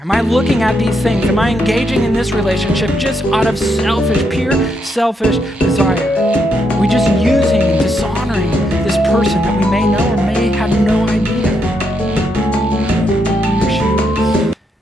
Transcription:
0.12 E2, high bongo, high conga, high timbale, long guiro, claves
0.31 G#3 G#4 B4, high conga
0.49 high bongo, high conga, high timbale, low timbale, short guiro, claves
0.67 B1 G#3 G#4 B4, high bongo, high conga, high timbale, short guiro
0.86 high bongo, high conga, long guiro
1.04 E3 E4 E5, high bongo, high conga
1.22 A1 G#3 G#4 B4, high bongo, low bongo, high conga, high timbale, low timbale, short guiro, claves
1.41 high bongo, high conga, short guiro
1.59 E3 E4 E5, high bongo, high conga, high timbale, long guiro
1.77 high conga, high timbale, claves
1.96 G3 G4 A4, high bongo, high conga, low timbale, short guiro
2.14 G#1, high bongo, high conga, high timbale, short guiro
2.32 F#3 F#4 G#4, high bongo, high conga, high timbale, long guiro
2.51 F#3 F#4 G#4, high bongo, high conga, high timbale, claves
2.69 G1, high bongo, low bongo, high conga, low timbale, short guiro
2.87 D3 D4 D5, high bongo, high conga, high timbale, short guiro
3.06 high bongo, high conga, high timbale, long guiro, claves, maracas
3.24 G3 G4 B4, high conga, maracas
3.42 high bongo, high conga, high timbale, low timbale, short guiro, claves, maracas
3.60 D2 G3 G4 B4, high bongo, high conga, high timbale, short guiro, maracas
3.79 high bongo, high conga, long guiro, maracas
3.97 D3 D4 D5, high bongo, high conga, maracas
4.15 F#2 E3 G4 B4, high bongo, low bongo, high conga, high timbale, low timbale, short guiro, claves, maracas
4.34 high bongo, high conga, short guiro, maracas
4.50 F#1 E4 F#4 A4, low bongo, high conga, high timbale, long guiro, claves, maracas
5.23 B1 F#4 A4 B4, low bongo, high conga, high timbale, long guiro, claves, maracas
5.60 B1 F#4 A4 B4, low bongo, high conga, high timbale, long guiro, claves, maracas
5.78 B1 F#4 A4 B4, low bongo, high conga, high timbale, long guiro, claves, maracas
5.97 C#5, high bongo, high conga, high timbale, long guiro, claves, maracas
6.16 G#3 G#4 B4 E5, high conga, maracas
6.33 E3 E4 E5, high bongo, high conga, high timbale, low timbale, short guiro, claves, maracas
6.51 B1 G#3 G#4 B4 F#5, high bongo, high conga, high timbale, short guiro, maracas
6.70 G#5, high bongo, high conga, long guiro, maracas
6.88 G#3 G#4 B4 E5, high bongo, high conga, maracas
7.05 D#2 D#5, high bongo, low bongo, high conga, high timbale, low timbale, short guiro, claves, maracas
7.25 D#3 D#4 C#5 D#5, high bongo, high conga, short guiro, maracas
7.42 D#3 D#4 D#5, high bongo, high conga, high timbale, long guiro, maracas
7.61 high conga, high timbale, claves, maracas
7.79 F#3 F#4 A4, high bongo, high conga, low timbale, short guiro, maracas
7.97 G#1 F#3 F#4 G#4, high bongo, high conga, high timbale, short guiro, maracas
8.15 high bongo, high conga, high timbale, long guiro, maracas
8.34 F#3 F#4 G#4, high bongo, high conga, high timbale, claves, maracas
8.52 C#2, high bongo, low bongo, high conga, low timbale, short guiro, maracas
8.71 E3 E4 E5, high bongo, high conga, high timbale, short guiro, maracas
8.89 E5, high bongo, high conga, high timbale, long guiro, claves, maracas
9.07 G#3 G#4 B4 G#5, high conga, maracas
9.26 E3 E4 E5, high bongo, high conga, high timbale, low timbale, short guiro, claves, maracas
9.43 G#1 G#3 G#4 B4 A5, high bongo, high conga, high timbale, short guiro, maracas
9.62 B5, high bongo, high conga, long guiro, maracas
9.80 G#3 G#4 B4 G#5, high bongo, high conga, maracas
9.98 C#2 F#5, high bongo, low bongo, high conga, high timbale, low timbale, short guiro, claves, maracas
10.17 F3 F4 F5, high bongo, short guiro, maracas
10.35 F3 F4 F5, high bongo, high conga, high timbale, long guiro, maracas
10.53 high conga, high timbale, claves, maracas
10.71 A3 A4 B4, high bongo, high conga, low timbale, short guiro, maracas
10.89 A1 A3 A4 B4, high bongo, high conga, high timbale, short guiro, maracas
11.08 high bongo, high conga, high timbale, long guiro, maracas
11.25 G1 A3 A4 B4, high bongo, high conga, high timbale, claves, maracas
11.44 F#1, high bongo, low bongo, high conga, low timbale, short guiro, maracas
11.62 F#3 F#4 F#5, high bongo, high conga, high timbale, short guiro, maracas
11.80 D#5, high bongo, high conga, high timbale, long guiro, claves, maracas
11.98 A3 A4 C#5 F#5, high conga, maracas
12.16 F#3 F#4 F#5, high bongo, high conga, high timbale, low timbale, short guiro, claves, maracas
12.35 C#2 A3 A4 C#5 G#5, high bongo, high conga, high timbale, short guiro, maracas
12.52 A5, high bongo, high conga, long guiro, maracas
12.71 A3 A4 C#5 F#5, high bongo, high conga, maracas
12.89 A1, high bongo, low bongo, high conga, high timbale, low timbale, short guiro, claves, maracas
13.07 G3 G4 G5, high bongo, high conga, short guiro, maracas
13.25 G3 G4 G5, high bongo, high conga, high timbale, long guiro, maracas
13.43 A5, high conga, high timbale, claves, maracas
13.61 C4 C5 E5, high bongo, high conga, low timbale, short guiro, maracas
13.80 D2 A3 A4 C5 B5, high bongo, high conga, high timbale, short guiro, maracas
13.98 C6, high bongo, high conga, high timbale, long guiro, maracas
14.16 D2 A3 A4 C5 A5, high bongo, high conga, high timbale, claves, maracas
14.34 E2, high bongo, low bongo, high conga, low timbale, short guiro, maracas

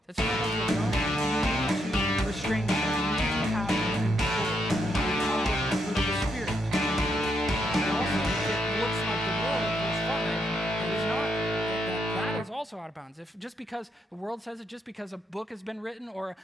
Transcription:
0.18 A1 A2, kick, crash
0.44 crash
0.68 A1 A2, snare, crash
0.93 D2 D3, kick, crash
1.18 crash
1.43 C2 C3, kick, crash
1.68 muted distorted electric guitar stroke, muted picked electric bass stroke, snare, crash
1.93 G2 G3, kick, crash
2.19 muted picked electric bass stroke, muted distorted electric guitar stroke, kick, crash
2.43 A1 A2, crash
2.68 D2 D3, snare, crash
2.93 crash
3.18 D#2 D#3, kick, crash
3.43 A1 A2, crash
3.68 A1 A2, snare, crash
3.94 A1 A2, crash
4.19 A1 A2, kick, crash
4.45 crash
4.70 A1 A2, snare, crash
4.95 D2 D3, kick, crash
5.20 crash
5.45 C2 C3, kick, crash
5.71 muted distorted electric guitar stroke, muted picked electric bass stroke, snare, crash
5.96 G2 G3, kick, crash
6.22 muted distorted electric guitar stroke, muted picked electric bass stroke, kick, crash
6.48 A1 A2, crash
6.73 D2 D3, snare, crash
6.98 D2 D3, kick, crash
7.23 crash
7.48 A1 A2, kick, crash
7.74 D2 D3, snare, crash
7.99 G1 G2, high tom
8.13 snare
8.24 A1 A2 E3 A3, kick, crash
9.52 cross-stick

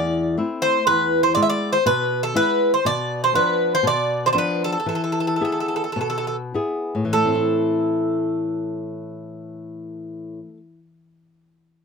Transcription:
Already playing: E2 D5
0.37 A3 C4 E4
0.62 C5
0.87 E2 B4
1.23 C5
1.35 G#3 B3 E4 D5
1.42 E5
1.50 D5
1.73 C5
1.86 B2 B4
2.23 A4
2.34 G#3 B3 E4 B4
2.74 C5
2.85 B2 D5
3.24 C5
3.34 F3 B3 D4 B4
3.75 C5
3.83 B2
3.87 D5
4.26 C5 D5
4.33 F3 B3 D4 C5
4.38 B4
4.64 A4
4.72 A4
4.80 A4
4.86 E3 A4
4.95 A4
5.04 A4
5.12 A4
5.20 A4
5.27 A4
5.36 A4
5.41 B3 E4 G#4 A4
5.52 A4
5.60 A4
5.68 A4
5.76 A4
5.84 A4
5.92 B2 A4
6.01 A4
6.10 A4
6.18 A4
6.27 A4
6.54 B3 E4 G#4
6.95 A2
7.05 E3
7.13 A3 A4
7.26 C4
7.35 E4

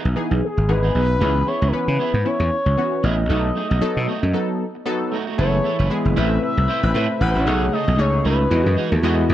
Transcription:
0.05 B1, muted clean electric guitar stroke
0.16 E3 B3 D#4 G#4, muted clean electric guitar stroke
0.31 B1, muted clean electric guitar stroke
0.44 G#4
0.57 G#1, muted clean electric guitar stroke
0.68 G#1 E3 B3 D#4 G#4 B4, muted clean electric guitar stroke
0.83 B3 D#4 G#4
0.95 B1 B3 D#4 G#4 B4
1.09 muted clean electric guitar stroke
1.20 C#2 E3 B3 C#4 E4 G#4
1.35 muted clean electric guitar stroke
1.47 B3 E4 B4 C#5
1.61 C#2 B3 E4 G#4
1.68 A#4
1.73 E3 B3 C#4 B4, muted clean electric guitar stroke, muted slap bass stroke
1.88 C#3, muted clean electric guitar stroke
1.99 B3 E4 G#4
2.14 G#2, muted clean electric guitar stroke
2.25 E3 B3 C#4 E4 C#5, muted clean electric guitar stroke
2.40 E2, muted clean electric guitar stroke
2.66 C#2, muted clean electric guitar stroke
2.77 E3 B3 C#4 F#4
2.92 muted clean electric guitar stroke
3.03 A1 B3 E4 G#4 D#5
3.18 muted clean electric guitar stroke
3.29 B1 F#3 A3 B3 D#4 F#4 A4
3.44 muted clean electric guitar stroke
3.56 A3 D#4 G#4
3.70 B1 A3 D#4 F#4
3.81 F#3 B3 D#4 A4, muted clean electric guitar stroke, muted slap bass stroke
3.96 B2, muted clean electric guitar stroke
4.07 A3 D#4 F#4
4.23 F#2, muted clean electric guitar stroke
4.33 F#3 B3 D#4 A4, muted clean electric guitar stroke
4.49 muted clean electric guitar stroke
4.75 muted clean electric guitar stroke
4.86 F#3 B3 D#4 A4, muted clean electric guitar stroke
5.01 muted clean electric guitar stroke
5.12 A3 D#4 F#4
5.27 A3 D#4 F#4
5.38 F#1 A2 E3 A3 B3 E4 G#4 A4 B4 C#5
5.64 E4 A4 C#5
5.79 F#1 E4 A4 B4
5.90 G#3 B3 E4 G#4, muted clean electric guitar stroke
6.05 F#1, muted clean electric guitar stroke
6.16 A1 C3 A3 C4 E4 B4 E5
6.31 muted clean electric guitar stroke
6.42 E5, muted clean electric guitar stroke
6.57 C2, muted clean electric guitar stroke
6.68 C4 E4 C5
6.83 A1 E3 B3 C4 B4, muted clean electric guitar stroke
6.94 A2 A3 C4 E4 B4
7.09 muted clean electric guitar stroke
7.20 A1 E3 B3 C4 B4 F#5, muted clean electric guitar stroke
7.36 A1 C4 E4 C5
7.46 B1 C#3 A3 D#4 G#4 C#5
7.73 A3 D#4 A4 D#5
7.88 B1 A3 D#4 G#4
7.98 C#2 A3 D#4 G#4 C#5, muted clean electric guitar stroke
8.14 muted clean electric guitar stroke
8.25 C#2 A3 D#4 G#4 B4
8.40 muted clean electric guitar stroke
8.50 E2 E3 G#3 E4 F#4 D#5, muted clean electric guitar stroke
8.66 F#2, muted clean electric guitar stroke
8.77 G#3 D#4 G#4
8.92 D#2, muted clean electric guitar stroke
8.96 A4
9.03 E2 G#3 D#4 E4 F#4 D#5
9.18 muted clean electric guitar stroke
9.30 E2, muted clean electric guitar stroke

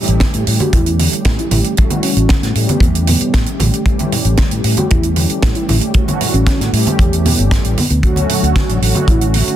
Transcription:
Already playing: E3 G3 A3 C#4 G4
0.07 A1, closed hi-hat
0.20 kick, snare, closed hi-hat, high conga
0.34 A2, closed hi-hat
0.46 A2 E3 G3 A3 C#4 G4, open hi-hat
0.60 F#4, closed hi-hat, high conga
0.73 E2 E4, kick, closed hi-hat, low conga
0.86 closed hi-hat
0.99 open hi-hat, high conga
1.12 muted fingered electric bass stroke, closed hi-hat
1.25 A2, kick, snare, closed hi-hat
1.39 E4, closed hi-hat
1.51 A1 E4, open hi-hat, high conga, low conga
1.64 closed hi-hat
1.77 E3 G3 A3 C#4 F#4, kick, closed hi-hat
1.90 closed hi-hat, high conga
2.03 C#4, open hi-hat
2.16 A1, closed hi-hat
2.29 kick, snare, closed hi-hat, high conga
2.43 A2, snare, closed hi-hat
2.55 A2 E3 G3 A3 C#4 G4, open hi-hat
2.69 B3, closed hi-hat, high conga
2.80 E2, kick, closed hi-hat
2.95 closed hi-hat
3.07 B3, open hi-hat, high conga, low conga
3.21 muted fingered electric bass stroke, closed hi-hat
3.34 A2, kick, snare, closed hi-hat
3.46 closed hi-hat
3.59 A1, open hi-hat, high conga, low conga
3.73 closed hi-hat
3.85 E3 G3 A3 C#4 G4, kick, closed hi-hat
3.99 closed hi-hat, high conga
4.12 open hi-hat, low conga
4.25 A1, closed hi-hat
4.37 kick, snare, closed hi-hat, high conga
4.51 A2, closed hi-hat
4.63 A2 E3 G3 A3 C#4 G4, open hi-hat
4.77 F#4, closed hi-hat, high conga
4.90 E2 E4, kick, closed hi-hat, low conga
5.03 closed hi-hat
5.16 open hi-hat, high conga
5.30 muted fingered electric bass stroke, closed hi-hat
5.43 A2, kick, snare, closed hi-hat
5.55 E4, closed hi-hat
5.68 A1 E4, open hi-hat, high conga, low conga
5.81 closed hi-hat
5.94 E3 G3 A3 C#4 F#4, kick, closed hi-hat
6.08 closed hi-hat, high conga
6.21 open hi-hat, low conga
6.34 A1 C#4, closed hi-hat
6.46 C#4, kick, snare, closed hi-hat, high conga
6.60 A2, snare, closed hi-hat
6.72 A2 E3 G3 A3 C#4 G4, open hi-hat
6.87 closed hi-hat, high conga
6.99 E2, kick, closed hi-hat
7.13 closed hi-hat
7.25 B3, open hi-hat, high conga, low conga
7.38 G1, closed hi-hat
7.51 kick, snare, closed hi-hat
7.64 A1, closed hi-hat
7.77 B3, open hi-hat, high conga, low conga
7.90 D2 B3, closed hi-hat
8.02 D3 F#3 A3 C#4 F#4, kick, closed hi-hat
8.16 closed hi-hat, high conga
8.29 open hi-hat, low conga
8.43 D2, closed hi-hat
8.56 kick, snare, closed hi-hat, high conga
8.69 A1, closed hi-hat
8.81 A1 D3 F#3 A3 C#4 F#4, open hi-hat
8.95 F#4, closed hi-hat, high conga
9.08 A1 E4, kick, closed hi-hat, low conga
9.21 closed hi-hat
9.34 open hi-hat, high conga
9.48 closed hi-hat

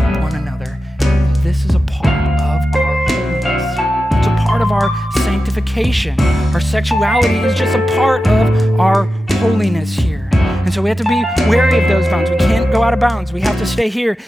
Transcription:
Already playing: B1 A2 G3 B3 C#4 E5
0.31 closed hi-hat
0.66 closed hi-hat
0.99 C#2 G3 B3 C#4, snare, closed hi-hat
1.35 closed hi-hat
1.70 kick, closed hi-hat
2.03 D2 D3 C4 E4 F#4, kick, closed hi-hat
2.07 F5
2.39 closed hi-hat
2.73 C5, closed hi-hat
3.06 B1 C4 E4 F#4, snare, closed hi-hat
3.42 D3 C4 E4 F#4 F5, closed hi-hat
3.76 C4 E4 F#4 A5, closed hi-hat
4.11 A1 D3 C4 E4 F#4, kick, closed hi-hat
4.46 C6, closed hi-hat
4.81 D6, closed hi-hat
5.14 C2 C4 E4 F#4, snare, closed hi-hat
5.50 closed hi-hat
5.84 kick, closed hi-hat
6.18 D2 D3 C4 E4 F#4, kick, closed hi-hat, crash
6.53 closed hi-hat
6.87 A5, closed hi-hat
7.07 F5
7.21 F#2 C4 E4 F#4 D5, snare, closed hi-hat
7.43 C5
7.56 D3 C4 E4 F#4, closed hi-hat
7.60 A4
7.90 C4 E4 F#4, closed hi-hat
8.24 A2 D3 C4 E4 F#4, kick, closed hi-hat
8.60 closed hi-hat
8.95 closed hi-hat
9.28 G2 C4 E4 F#4, snare, closed hi-hat
9.64 closed hi-hat
9.98 kick, closed hi-hat
10.31 F#2 D3 C4 E4 F#4, kick, closed hi-hat
10.67 closed hi-hat
11.02 A5, closed hi-hat
11.24 F5
11.35 E2 C4 E4 F#4, snare, closed hi-hat
11.40 D5
11.56 C5
11.70 D3 C4 E4 F#4 C5, closed hi-hat
12.04 C4 E4 F#4, closed hi-hat
12.38 C2 D3 C4 E4 F#4, kick, closed hi-hat
12.75 closed hi-hat
13.10 closed hi-hat
13.43 B1 C4 E4 F#4, snare, closed hi-hat
13.78 closed hi-hat

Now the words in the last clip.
one another. And this is a part of our holiness. It's a part of our sanctification. Our sexuality is just a part of our holiness here. And so we have to be wary of those bounds. We can't go out of bounds. We have to stay here.